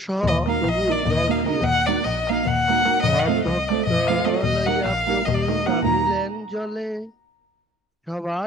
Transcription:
0.23 double bass D#2, darbuka dum
0.27 violin D#5
0.46 nylon-string guitar A#3 D#4 F#4 A#4, violin F5, darbuka tek
0.63 double bass A#1, darbuka tek
0.68 violin D#5
0.88 nylon-string guitar A#3 D#4 F#4 A#4, violin D5, darbuka tek
0.96 darbuka tek
1.06 double bass D#2, darbuka dum
1.10 violin D#5
1.28 nylon-string guitar A#3 D#4 F#4 A#4, violin F5, darbuka tek
1.46 nylon-string guitar A#3 D#4 F#4 A#4, violin D#5, darbuka tek
1.55 darbuka tek
1.61 double bass D#2, violin F#5, darbuka dum
1.86 nylon-string guitar A#3 D#4 F#4 A#4, violin D5, darbuka tek
2.04 double bass A#1, violin D#5, darbuka tek
2.27 nylon-string guitar A#3 D#4 F#4, violin F5, darbuka tek
2.31 nylon-string guitar A#4
2.37 darbuka tek
2.46 double bass D#2, violin F#5, darbuka dum
2.68 nylon-string guitar A#3 D#4 F#4 A#4, darbuka tek
2.85 nylon-string guitar A#3 D#4 F#4 A#4, darbuka tek
2.95 darbuka tek
3.02 double bass F2, violin D#5, darbuka dum
3.19 violin F#5
3.25 nylon-string guitar A3 C4 F4, violin F5, darbuka tek
3.30 nylon-string guitar A4
3.45 double bass C2, violin D#5, darbuka tek
3.68 nylon-string guitar A3 C4 F4, violin D5, darbuka tek
3.72 nylon-string guitar A4
3.86 double bass F2, violin D#5, darbuka dum
4.07 nylon-string guitar A3 C4 F4 A4, violin F5, darbuka tek
4.24 nylon-string guitar A3 C4 F4 A4, violin D#5, darbuka tek
4.29 violin D5
4.34 violin D#5, darbuka tek
4.43 double bass D#2, violin D#5, darbuka dum
4.55 darbuka tek
4.66 nylon-string guitar A#3 D#4 F#4 A#4, violin F#5, darbuka tek
4.84 double bass A#1, violin F5, darbuka tek
4.98 darbuka tek
5.07 nylon-string guitar A#3 D#4 F#4 A#4, darbuka tek
5.25 double bass D#2, violin D#5, darbuka dum
5.34 violin D5, darbuka tek
5.42 violin D#5
5.48 nylon-string guitar A#3 D#4 F#4 A#4, darbuka tek
5.66 nylon-string guitar A#3 D#4 F#4 A#4, violin F#5, darbuka tek
5.75 darbuka tek
5.82 double bass D#2, nylon-string guitar A#3 D#4 F#4 A#4, violin A#5, darbuka dum

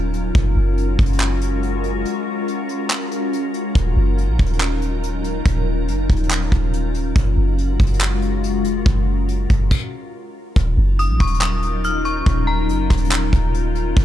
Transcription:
Already playing: 808-style bass D#1, ambient pad F#3 C#4 D#4 F4 A#4
0.14 closed hi-hat
0.35 808-style bass F#1, ambient pad G#3 C#4 F#4, kick, closed hi-hat
0.56 808-style bass F#1
0.78 closed hi-hat
0.99 808-style bass F#1, kick, closed hi-hat
1.06 closed hi-hat
1.13 closed hi-hat
1.20 clap
1.41 closed hi-hat
1.63 closed hi-hat
1.84 closed hi-hat
2.05 closed hi-hat
2.48 closed hi-hat
2.69 closed hi-hat
2.90 clap
3.12 closed hi-hat
3.33 closed hi-hat
3.54 closed hi-hat
3.75 808-style bass D#1, ambient pad F#3 D#4 A#4, kick, closed hi-hat
3.97 808-style bass F#1
4.18 closed hi-hat
4.29 808-style bass A#1
4.39 808-style bass D#1, kick, closed hi-hat
4.46 closed hi-hat
4.53 closed hi-hat
4.61 clap
4.82 closed hi-hat
5.03 closed hi-hat
5.24 closed hi-hat
5.46 808-style bass D#1, kick, closed hi-hat
5.88 808-style bass F#1, closed hi-hat
6.09 808-style bass D#1, kick, closed hi-hat
6.16 closed hi-hat
6.24 closed hi-hat
6.31 clap
6.52 808-style bass D#1, kick, closed hi-hat
6.73 closed hi-hat
6.94 closed hi-hat
7.16 808-style bass F#1, ambient pad G#3 F4 F#4, kick, closed hi-hat
7.37 808-style bass F#1
7.58 closed hi-hat
7.80 808-style bass F#1, kick, closed hi-hat
7.87 closed hi-hat
7.94 closed hi-hat
8.01 clap
8.22 closed hi-hat
8.44 closed hi-hat
8.64 808-style bass F1, closed hi-hat
8.86 808-style bass F#1, kick, closed hi-hat
9.29 closed hi-hat
9.50 808-style bass F#1, kick, closed hi-hat
9.71 kick, crash
10.56 808-style bass D#1, ambient pad F#3 C#4 D#4 F4 A#4, kick, closed hi-hat
10.78 808-style bass F#1
10.99 synth bell D#6, closed hi-hat
11.10 808-style bass A#1
11.20 808-style bass D#1, synth bell C#6, kick, closed hi-hat
11.27 closed hi-hat
11.34 closed hi-hat
11.41 synth bell D#6, clap
11.63 closed hi-hat
11.84 synth bell F6, closed hi-hat
12.05 synth bell C#6, closed hi-hat
12.26 808-style bass D#1, kick, closed hi-hat
12.47 synth bell A#5
12.69 808-style bass F#1, closed hi-hat
12.90 808-style bass D#1, kick, cross-stick, closed hi-hat
12.97 closed hi-hat
13.04 closed hi-hat
13.12 clap
13.33 808-style bass D#1, kick, closed hi-hat
13.54 closed hi-hat
13.75 closed hi-hat
13.97 808-style bass F#1, kick, closed hi-hat

